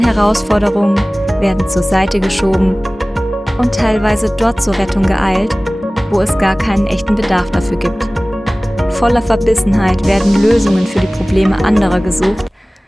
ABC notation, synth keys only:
X:1
M:4/4
L:1/8
Q:1/4=96
K:Ebm
V:1 name="Synth keys"
[G,DEB]3 z [G,DEB]2 z [G,DEA] | [A,DF=AB]3 z [G,DFB]2 z [G,DFB] | [G,DEB]3 z [G,DEB]2 z [G,DEB] | [A,DFB]3 z [G,DFB]2 z [G,DFB] |
[G,B,DEB]3 z2 [G,B,DEB]2 z |]